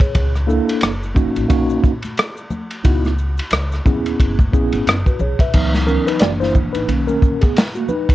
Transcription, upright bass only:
0.15 0.58 C#2 loud
0.83 1.25 F#1 medium
1.36 1.47 A1 loud
1.50 1.77 B1 medium
2.85 3.38 C#2 loud
3.52 3.78 C#2 medium
3.85 4.12 D#2 medium
4.19 4.46 F#1 loud
4.53 4.69 A#1 medium
4.72 4.84 G#1 medium
4.86 5.02 F#1 medium
5.20 5.36 B1 medium
5.39 5.51 C2 medium
5.54 5.96 C#2 medium
6.21 6.64 F#1 loud
6.75 6.86 A1 medium
6.88 7.15 B1 medium

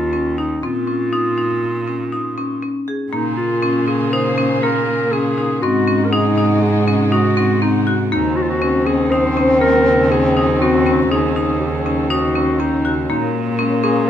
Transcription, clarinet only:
0.00 0.38 F4 medium
0.39 0.65 D#4 medium
0.63 2.63 F4 medium
3.12 3.36 D#4 medium
3.37 3.84 F4 medium
3.87 4.14 G#4 medium
4.13 4.64 C5 medium
4.63 5.13 A#4 loud
5.12 5.61 G#4 medium
5.61 6.06 F#4 medium
6.04 6.13 A#4 medium
6.12 6.61 G#4 medium
6.62 7.14 G#4 medium
7.12 7.61 F#4 medium
7.62 7.97 D#4 medium
8.12 8.38 D#4 medium
8.36 8.43 F#4 medium
8.42 8.52 F4 medium
8.50 8.87 F#4 medium
8.86 9.12 G#4 medium
9.11 9.60 C5 medium
9.60 10.12 A#4 medium
10.11 10.60 G#4 medium
10.61 11.07 F#4 medium
11.11 11.57 G#4 medium
11.60 12.11 G#4 medium
12.10 12.62 F#4 medium
12.60 12.97 D#4 medium
13.09 13.32 D#4 medium
13.83 14.10 G#4 medium

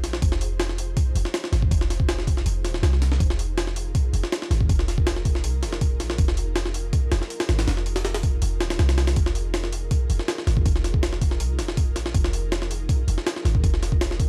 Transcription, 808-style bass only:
0.04 0.20 A#1 medium
0.22 0.95 F1 loud
1.15 1.24 F1 medium
1.52 1.69 G#1 loud
1.71 2.44 F1 loud
2.46 2.66 F1 medium
2.64 2.81 D#1 medium
2.83 3.19 C2 loud
3.20 3.93 F1 medium
4.13 4.22 F1 medium
4.51 4.67 G#1 loud
4.69 5.45 F1 medium
5.44 5.64 C2 loud
5.63 6.01 F1 medium
6.00 6.17 A#1 medium
6.19 6.92 F1 loud
7.12 7.20 F1 medium
7.49 7.66 G#1 loud
7.67 8.40 F1 medium
8.42 8.62 F1 medium
8.61 8.77 D#1 medium
8.79 9.15 C2 loud
9.17 9.90 F1 loud
10.10 10.18 F1 medium
10.47 10.64 G#1 loud
10.66 11.42 F1 loud
11.40 11.60 C2 loud
11.58 11.97 F1 medium
11.96 12.13 A#1 medium
12.15 12.88 F1 medium
13.07 13.16 F1 medium
13.45 13.62 G#1 loud
13.64 14.28 F1 medium

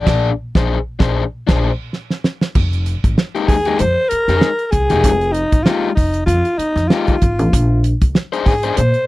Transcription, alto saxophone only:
3.48 3.81 G#4 loud
3.80 4.10 C5 loud
4.09 4.66 A#4 loud
4.66 4.73 A#4 medium
4.71 5.34 G#4 loud
5.32 5.65 D#4 medium
5.63 5.94 F4 loud
5.95 6.25 D#4 medium
6.26 6.60 F4 medium
6.58 6.89 D#4 medium
6.88 7.83 F4 medium
8.46 8.79 G#4 loud
8.77 9.06 C5 loud

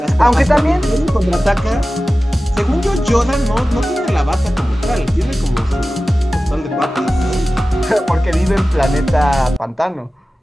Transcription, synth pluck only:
0.00 0.60 F#5 loud
0.58 0.82 D#5 medium
0.83 1.09 D#5 medium
1.08 1.19 C#5 medium
1.33 1.44 D#5 medium
1.58 2.79 C#5 medium
3.08 3.33 C5 loud
3.33 3.84 C#5 loud
3.83 3.95 F#5 loud
3.97 4.07 F5 loud
4.08 4.31 D#5 loud
4.33 4.84 C#5 loud
4.83 6.54 D#5 medium
6.33 6.56 G#5 loud
7.08 7.57 F#5 loud
7.58 7.84 F#5 loud
7.83 8.09 D#5 loud
8.08 8.33 F5 loud
8.33 9.10 D#5 loud
9.08 9.54 C5 medium

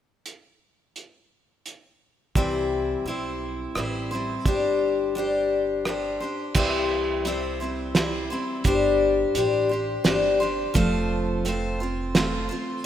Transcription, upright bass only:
2.36 2.93 C2 medium
3.05 3.65 B1 medium
3.75 4.35 A1 medium
4.45 6.18 G1 medium
6.55 8.28 C2 medium
8.65 9.23 G1 medium
9.35 9.95 A1 medium
10.04 10.64 G1 medium
10.75 12.48 F1 medium

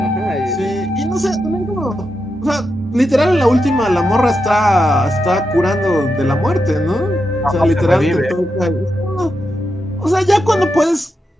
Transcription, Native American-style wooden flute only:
0.00 1.04 G5 medium
3.14 3.30 D#5 medium
3.32 3.46 D5 medium
3.44 3.58 D#5 medium
3.56 3.66 G5 medium
3.67 3.82 A5 medium
3.80 4.57 G5 medium
4.57 5.03 G5 medium
5.02 5.54 D#5 medium
5.53 6.15 D5 medium
6.15 6.23 D5 soft
6.22 9.02 C5 medium
10.50 10.84 D5 medium

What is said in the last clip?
Sí, y no sé, también como. O sea, literal en la última la morra está, está curando de la muerte, ¿no? O sea, literal O sea, ya cuando puedes